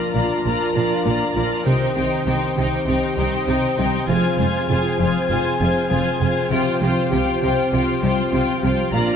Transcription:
Already playing: F3 D4 F4 A#4 D5 A#5
0.14 A#1 A#2 A#3 F4 D5 A#5
0.45 A#1 A#2 F4 D5 A#5
0.75 A#1 A#2 F4 D5 A#5
1.06 A#1 A#2 A#3 F4 D5 A#5
1.36 A#1 A#2 F4 D5 A#5
1.66 C2 C3 D#3 C4 D#4 G4 C5 G5
1.96 C2 C3 D#3 D#4 C5 G5
2.27 C2 C3 C4 D#4 C5 G5
2.57 C2 C3 D#4 C5 G5
2.87 C2 C3 D#4 C5 G5
3.17 C2 C3 G3 D#4 C5 G5
3.48 C2 C3 D#4 C5 G5
3.78 C2 C3 G3 D#4 C5 G5
4.08 F1 F2 F3 F4 G#4 C5 G#5
4.38 F1 F2 G#3 F4 C5 G#5
4.69 F1 F2 F4 C5 G#5
4.99 F1 F2 F3 F4 C5 G#5
5.29 F1 F2 F4 C5 G#5
5.59 F1 F2 C4 F4 C5 G#5
5.90 F1 F2 F3 F4 C5 G#5
6.21 F1 F2 C4 F4 C5 G#5
6.51 C2 C3 C4 F4 G4 C5 G5
6.81 C2 C3 F3 F4 C5 G5
7.12 C2 C3 C4 F4 C5 G5
7.42 C2 C3 F4 C5 G5
7.72 C2 C3 F4 C5 G5
8.03 C2 C3 G3 F4 C5 G5
8.33 C2 C3 F4 C5 G5
8.63 C2 C3 G3 F4 C5 G5
8.93 A#1 A#2 A#3 D4 F4 A#4 D5 A#5

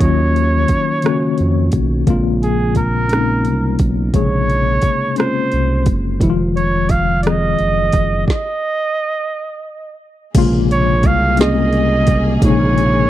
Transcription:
Already playing: F3 A#3 C#4 D#4 F#4
0.00 D#2 D#3 F#3 A#3 C#4 F4 C#5, kick, closed hi-hat
0.36 closed hi-hat
0.68 F2, kick, closed hi-hat
1.02 C#3 D#3 A#3 C#4 F#4, cross-stick, closed hi-hat
1.38 F2, closed hi-hat
1.72 B1, kick, closed hi-hat
2.06 A#1 C#3 G#3 A#3 C4 F4, kick, closed hi-hat
2.43 G#4, closed hi-hat
2.75 A#4, kick, closed hi-hat
3.09 G#3 A#3 C4 C#4 D#4, cross-stick, closed hi-hat
3.45 C2, closed hi-hat
3.79 B1, kick, closed hi-hat
4.13 A#1 C3 G#3 A#3 G#4 C#5, kick, closed hi-hat
4.19 C#3
4.50 closed hi-hat
4.82 C2, kick, closed hi-hat
5.16 G#3 A#3 C4 C#4 F4 C5, cross-stick, closed hi-hat
5.52 C2, closed hi-hat
5.86 F#1, kick, closed hi-hat
6.20 F1 C3 D#3 F3 G#3 E4, kick, closed hi-hat
6.30 F4
6.56 C#5, closed hi-hat
6.89 F5, kick, closed hi-hat
7.23 D#3 F3 G#3 C4 D#5, cross-stick, closed hi-hat
7.27 G#4
7.59 F#1, closed hi-hat
7.92 F#1, kick, closed hi-hat
8.27 D#5, kick, snare
10.34 A#1 A#2 C3 C#3 G#3 A#3 F4 G#4, kick, closed hi-hat, crash
10.71 C#5, closed hi-hat
11.03 C2 F5, kick, closed hi-hat
11.37 G#3 A#3 C4 C#4 G#4 D#5, snare, closed hi-hat
11.73 closed hi-hat
12.07 kick, closed hi-hat
12.36 D#5
12.41 A#1 C3 G#3 A#3 C#5, kick, closed hi-hat
12.45 C#3 D#4
12.78 closed hi-hat

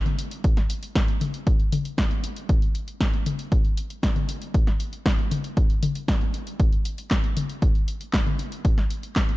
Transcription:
0.06 closed hi-hat, high tom
0.19 closed hi-hat
0.31 closed hi-hat
0.44 kick, closed hi-hat
0.57 snare, closed hi-hat
0.70 closed hi-hat
0.83 closed hi-hat
0.95 kick, snare, closed hi-hat
1.08 closed hi-hat
1.21 closed hi-hat, high tom
1.34 closed hi-hat
1.47 kick, closed hi-hat
1.60 closed hi-hat
1.72 closed hi-hat, high tom
1.85 closed hi-hat
1.98 kick, snare, closed hi-hat
2.11 closed hi-hat
2.24 closed hi-hat
2.36 closed hi-hat
2.49 kick, closed hi-hat
2.62 closed hi-hat
2.75 closed hi-hat
2.88 closed hi-hat
3.01 kick, snare, closed hi-hat
3.13 closed hi-hat
3.26 closed hi-hat, high tom
3.39 closed hi-hat
3.52 kick, closed hi-hat
3.65 closed hi-hat
3.77 closed hi-hat
3.90 closed hi-hat
4.03 kick, snare, closed hi-hat
4.16 closed hi-hat, high tom
4.29 closed hi-hat
4.42 closed hi-hat
4.54 kick, closed hi-hat
4.67 snare, closed hi-hat
4.80 closed hi-hat
4.93 closed hi-hat
5.06 kick, snare, closed hi-hat
5.19 closed hi-hat
5.31 closed hi-hat, high tom
5.44 closed hi-hat
5.57 kick, closed hi-hat
5.70 closed hi-hat
5.83 closed hi-hat, high tom
5.95 closed hi-hat
6.08 kick, snare, closed hi-hat
6.21 closed hi-hat
6.34 closed hi-hat
6.47 closed hi-hat
6.60 kick, closed hi-hat
6.73 closed hi-hat
6.85 closed hi-hat
6.98 closed hi-hat
7.11 kick, snare, clap, closed hi-hat
7.24 closed hi-hat
7.37 closed hi-hat, high tom
7.50 closed hi-hat
7.62 kick, closed hi-hat
7.75 closed hi-hat
7.88 closed hi-hat
8.01 closed hi-hat
8.13 kick, snare, clap, closed hi-hat
8.26 closed hi-hat, high tom
8.39 closed hi-hat
8.52 closed hi-hat
8.65 kick, closed hi-hat
8.78 snare, closed hi-hat
8.90 closed hi-hat
9.03 closed hi-hat
9.16 kick, snare, clap, closed hi-hat
9.29 closed hi-hat

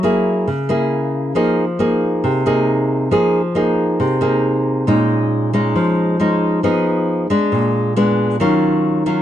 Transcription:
Already playing: F#3
0.03 A#3 E4 G#4
0.47 C#3
0.69 A#3 E4 G#4
1.35 F3 A#3 D#4 G#4
1.79 A#3 D#4 G#4
2.24 C3
2.46 A#3 D#4 G#4
3.11 F3 A#3 D#4 G#4
3.55 A#3 D#4 G#4
4.00 C3
4.21 A#3 D#4 G#4
4.87 A#2 G#3 C#4 D#4
5.53 G#3 C#4 D#4
5.75 F3
6.20 G#3 C#4 D#4
6.63 F3 B3 D#4 G#4
7.30 G#3 D4
7.52 A#2
7.96 G#3 B3 D4
8.40 D#3 F#3 C#4 F4
9.06 F#3 C#4 F4

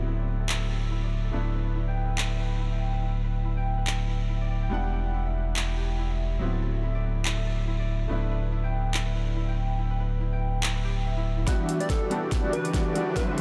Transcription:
Already playing: D1 F#3 B3 C4 E4 G4 A4 E5
0.07 E4
0.18 D5
0.40 A4
0.49 E4, clap
0.70 A4
0.91 E4
1.03 D5
1.24 A4
1.31 D1 A3 B3 D4 E4
1.55 B4
1.76 E4
1.88 G5
2.09 B4
2.18 E4, clap
2.39 B4
2.60 E4
2.72 G5
2.93 B4
3.03 E4
3.24 B4
3.45 E4
3.57 G5
3.78 B4
3.87 E4, clap
4.08 E4
4.29 E4
4.41 D5
4.51 D5
4.62 G5
4.70 E1 G3 B3 D4 E4 F#5
4.83 G4
4.93 G4
5.14 E4
5.26 E5
5.56 E4, clap
5.68 G4
5.77 G4
5.98 E4
6.10 E5
6.39 D1 F#3 B3 C4 E4
6.43 E4
6.52 A4
6.62 A4
6.83 E4
6.95 D5
7.25 E4, clap
7.37 A4
7.47 A4
7.68 E4
7.79 D5
8.08 D1 A3 B3 D4 E4
8.12 E4
8.22 B4
8.31 B4
8.52 E4
8.64 G5
8.94 E4, clap
9.06 B4
9.15 B4
9.36 E4
9.48 G5
9.79 E4
9.90 B4
10.00 B4
10.21 E4
10.33 G5
10.63 E4, clap
10.75 B4
10.84 G4
11.05 E5
11.17 E4
11.38 E4
11.46 E1 E3 G3 B3 D4 F#4 G4 E5, kick, snare, closed hi-hat, riser
11.69 closed hi-hat
11.79 G3 B3 D4 G4 D5, closed hi-hat
11.90 A4, kick, snare, closed hi-hat
12.10 E1 E3 G3 B3 D4 F#4 G4 A4 D5, closed hi-hat
12.32 kick, snare, closed hi-hat
12.43 G3 B3 D4 F#4
12.53 B4, closed hi-hat
12.65 closed hi-hat
12.73 G3 B3 D4 F#4, kick, snare, closed hi-hat
12.95 G3 B3 D4 F#4, closed hi-hat
13.16 D3 F#3 B3 C4 D4 E4 F#4 B4 C5 E5, kick, snare, closed hi-hat

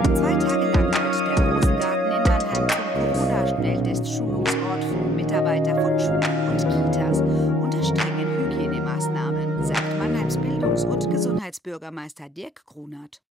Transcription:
Already playing: F5
0.01 D#2 F#3 C#4 C#5 D#5 D#6, kick, closed hi-hat
0.06 D#4 F4
0.10 A#4
0.49 closed hi-hat
0.74 F2, kick
0.93 clap, closed hi-hat
1.37 C#2, kick, closed hi-hat
1.63 kick
1.82 closed hi-hat
2.25 B1, kick, cross-stick, closed hi-hat
2.40 closed hi-hat
2.51 B1, closed hi-hat
2.69 clap, closed hi-hat
2.95 C#2
3.14 C2, open hi-hat
3.57 B1 A#2 D#3 C#4 D#4 F#4
4.28 C#2
4.45 C#4 A#4, clap
4.91 A#1
5.34 F#4 D#5 F5
5.78 G#1 F4 C#5
6.04 G#1
6.23 clap
6.48 A#1
6.66 E2 D#4 B4
7.10 D#2 F#3 C#4 F4 A#4
7.81 F2
8.00 clap
8.43 D#2
8.87 D#4
9.31 C#2
9.57 C#2
9.76 clap
10.01 D#2
10.20 B1
10.63 A#1 D3 F3 G#3 F4 G#4 D5
11.08 F3 G#3 D4
11.34 B1

